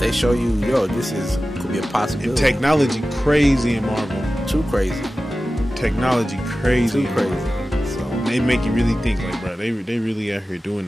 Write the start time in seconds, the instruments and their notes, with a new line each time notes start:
Already playing: analog polysynth G#3 C#4 D#4 C5, analog synth pad G#3 A#3 C#4
0.09 slap bass B1, clean electric guitar C#4, closed hi-hat
0.22 slap bass A#1, clean electric guitar A#3, kick, closed hi-hat
0.49 muted clean electric guitar stroke, kick, closed hi-hat
0.62 slap bass A#2, analog polysynth G#3 C#4 D#4 C5, clean electric guitar G#3
0.75 snare, clap, closed hi-hat
0.88 slap bass A#1, analog polysynth G#3 C#4 D#4 G#4, clean electric guitar A#3
1.02 analog synth pad D#3 F#3 G#4, slap bass D#3, analog polysynth G#3 F4 F#4 C#5, muted clean electric guitar stroke, closed hi-hat
1.16 clean electric guitar C4
1.29 clean electric guitar C#4, kick, closed hi-hat
1.42 analog polysynth G#3 F4 F#4 C#5
1.56 slap bass F2, muted clean electric guitar stroke, closed hi-hat
1.69 analog polysynth G#3 F4 F#4 C#5, clean electric guitar A#3
1.82 muted clean electric guitar stroke, snare, clap, closed hi-hat
1.96 analog polysynth G#3 F4 F#4 C#5, clean electric guitar C4
2.09 slap bass G#1, clean electric guitar A#3, open hi-hat
2.23 closed hi-hat
2.35 slap bass G1, analog polysynth A#3 F4 A4 C5, clean electric guitar C4, analog synth pad G4, kick, closed hi-hat
2.63 clean electric guitar D4, closed hi-hat
2.76 slap bass G2, analog polysynth A#3 F4 A4 C5, muted clean electric guitar stroke
2.89 clean electric guitar A#3, snare, clap, closed hi-hat
3.02 slap bass G1, analog polysynth A#3 F4 A4 C5, muted clean electric guitar stroke
3.17 slap bass G2, kick, closed hi-hat
3.30 clean electric guitar C4
3.43 slap bass D2, analog synth pad D3 A3 C4 E4, analog polysynth G3 E4 F4 C5, clean electric guitar D4, kick, closed hi-hat
3.56 analog polysynth G3 E4 F4 C5, muted clean electric guitar stroke
3.70 slap bass C2, closed hi-hat
3.83 analog polysynth G3 E4 F4 C5, clean electric guitar A#3
3.96 clean electric guitar C4, snare, clap, closed hi-hat
4.10 slap bass D2, analog polysynth G3 E4 F4 C5
4.23 slap bass A#1, analog synth pad G#3 A#3 C#4, analog polysynth G#3 C#4 D#4 C5, muted clean electric guitar stroke, kick, open hi-hat
4.37 slap bass B1, clean electric guitar C#4, closed hi-hat
4.50 slap bass A#1, clean electric guitar A#3, kick, closed hi-hat
4.77 muted clean electric guitar stroke, kick, closed hi-hat
4.90 slap bass A#2, analog polysynth G#3 C#4 D#4 C5, clean electric guitar C4
5.03 snare, clap, closed hi-hat
5.17 slap bass A#1, analog polysynth G#3 C#4 D#4 C5, clean electric guitar C#4
5.30 analog synth pad D#3 F#3 G#4 F5, slap bass D#3, analog polysynth G#3 F4 F#4 C#5, muted clean electric guitar stroke, closed hi-hat
5.44 clean electric guitar A#3
5.57 clean electric guitar A#3, kick, closed hi-hat
5.71 analog polysynth G#3 F4 F#4 C#5
5.84 slap bass F2, muted clean electric guitar stroke, kick, closed hi-hat
5.97 analog polysynth G#3 F4 F#4 C#5, clean electric guitar C#4
6.11 analog polysynth F#5 A#5, muted clean electric guitar stroke, snare, clap, closed hi-hat
6.24 clean electric guitar C4, analog polysynth F5 G#5
6.38 slap bass G#1, clean electric guitar A#3, analog polysynth C#5 F5, open hi-hat
6.51 analog polysynth A#4 C#5, closed hi-hat
6.64 slap bass G1, analog polysynth A#3 F4 G4 A4 C5, analog synth pad A#3 F4 G4, clean electric guitar C4, kick, closed hi-hat, crash
6.92 clean electric guitar D4, closed hi-hat
7.04 slap bass G2, analog polysynth A#3 F4 G4 A4 C5, muted clean electric guitar stroke
7.18 clean electric guitar A#3, snare, clap, closed hi-hat
7.31 slap bass G1, analog polysynth A#3 F4 G4 A4 C5, muted clean electric guitar stroke
7.45 slap bass G2, kick, closed hi-hat
7.59 clean electric guitar C4
7.71 slap bass D2, analog synth pad D3 A3 C4 E4, analog polysynth D4 F4 G4 C5 E5, clean electric guitar D4, kick, closed hi-hat
7.85 analog polysynth D4 F4 G4 C5 D5, muted clean electric guitar stroke
7.98 slap bass C2, closed hi-hat
8.11 clean electric guitar A#3, analog polysynth D4 F4 G4 C5 E5
8.25 clean electric guitar C4, snare, clap, closed hi-hat
8.38 slap bass D2, analog polysynth D4 F4 G4 C5 E5
8.51 slap bass A#1, analog synth pad G#3 A#3 C#4, analog polysynth C#4 G#4 A#4 C5 D#5, muted clean electric guitar stroke, kick, open hi-hat
8.66 slap bass B1, clean electric guitar C#4, closed hi-hat
8.79 slap bass A#1, clean electric guitar A#3, analog polysynth F5 G#5, kick, closed hi-hat
8.92 analog polysynth G#5 C6
9.06 analog polysynth G5 A#5, muted clean electric guitar stroke, kick, closed hi-hat
9.19 slap bass A#2, clean electric guitar G#3, analog polysynth A#5 C#6
9.32 analog polysynth G#5 C6, snare, clap, closed hi-hat
9.46 slap bass A#1, clean electric guitar A#3, analog polysynth F5 G#5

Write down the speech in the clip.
They show you, yo, this is could be a And possibility. technology crazy in Marvel. Too crazy, Technology crazy too crazy. Marvel. So And they make you really think like, bro, they they really out here doing